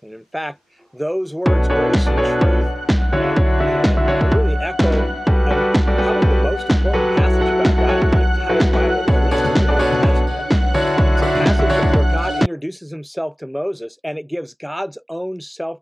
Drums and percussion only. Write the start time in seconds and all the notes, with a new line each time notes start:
1.46 kick
1.93 kick, snare
2.41 kick
2.89 kick, snare
3.36 kick
3.84 kick, snare
4.21 kick
4.32 kick
4.79 kick, snare
4.92 snare
5.27 kick
5.74 kick, snare
6.22 kick
6.70 kick, snare
7.17 kick
7.65 kick, snare
8.02 kick
8.13 kick
8.60 kick, snare
8.73 snare
9.08 kick, tambourine, high conga
9.31 tambourine
9.45 tambourine, high conga
9.55 kick, snare, tambourine
9.79 tambourine
9.92 tambourine, high conga
10.03 kick, tambourine
10.27 tambourine
10.40 tambourine
10.50 kick, snare, tambourine
10.74 tambourine
10.87 tambourine
10.98 kick, tambourine, high conga
11.22 tambourine
11.35 tambourine, high conga
11.45 kick, snare, tambourine
11.70 tambourine
11.83 kick, tambourine, high conga
11.93 kick, tambourine
12.17 tambourine
12.30 tambourine
12.41 kick, snare, tambourine